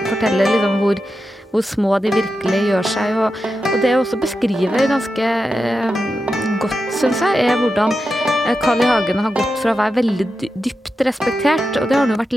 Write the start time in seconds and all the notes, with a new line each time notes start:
Already playing: G4 C5
0.05 A3 A4
0.26 C4 C5
0.45 C4 D5
0.70 D4
2.07 G3
2.12 G4
2.46 A3 A4
2.85 A3 A4
3.44 A3
3.63 G3 G4
4.22 G3
4.54 C5 D5
4.59 G4 A4
4.67 D4 D#4
4.72 A3 C4
4.78 A4
5.52 A3
5.83 A3
5.89 G3
5.95 G4
6.28 A3
6.33 A4
6.71 G4
6.87 C5
6.92 D#4 G4 A4
7.00 C4 D4
7.06 A3
7.12 A4
7.47 D4 D5
7.87 D#4 D#5
8.06 D4
8.11 D5
8.21 D#4
8.25 D4 D5
8.63 D#4 D#5
8.80 D4 D5
9.36 C4 C5
10.08 A3
11.20 G3 G4
11.58 A3 A4
11.93 A3 A4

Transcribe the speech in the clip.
forteller liksom hvor hvor små de virkelig gjør seg. Og, og det hun også beskriver ganske eh, godt, syns jeg, er hvordan eh, Carl I. Hagen har gått fra å være veldig dypt respektert, og det har han jo vært